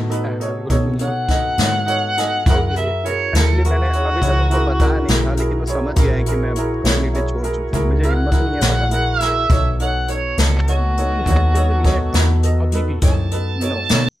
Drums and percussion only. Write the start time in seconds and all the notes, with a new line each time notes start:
0.11 closed hi-hat
0.41 closed hi-hat
0.70 kick, closed hi-hat
0.99 closed hi-hat
1.28 kick, snare, closed hi-hat
1.58 snare, closed hi-hat
1.88 closed hi-hat
2.17 snare, closed hi-hat
2.46 kick, closed hi-hat
2.76 closed hi-hat
3.05 closed hi-hat
3.35 snare, closed hi-hat
3.64 closed hi-hat
3.93 closed hi-hat
4.22 kick, closed hi-hat
4.51 closed hi-hat
4.79 kick, closed hi-hat
5.08 snare, closed hi-hat
5.37 closed hi-hat
5.67 closed hi-hat
5.96 kick, closed hi-hat
6.26 closed hi-hat
6.56 closed hi-hat
6.85 snare, closed hi-hat
7.14 closed hi-hat
7.44 closed hi-hat
7.73 kick, closed hi-hat
8.03 closed hi-hat
8.31 kick, closed hi-hat
8.61 snare, closed hi-hat
8.91 closed hi-hat
9.20 snare, closed hi-hat
9.50 kick, closed hi-hat
9.80 closed hi-hat
10.08 closed hi-hat
10.38 snare, closed hi-hat
10.68 closed hi-hat
10.97 closed hi-hat
11.26 kick, closed hi-hat
11.55 closed hi-hat
11.84 kick, snare, closed hi-hat
12.14 snare, closed hi-hat
12.43 closed hi-hat
12.72 closed hi-hat
13.02 kick, closed hi-hat
13.31 closed hi-hat
13.61 closed hi-hat
13.89 snare, closed hi-hat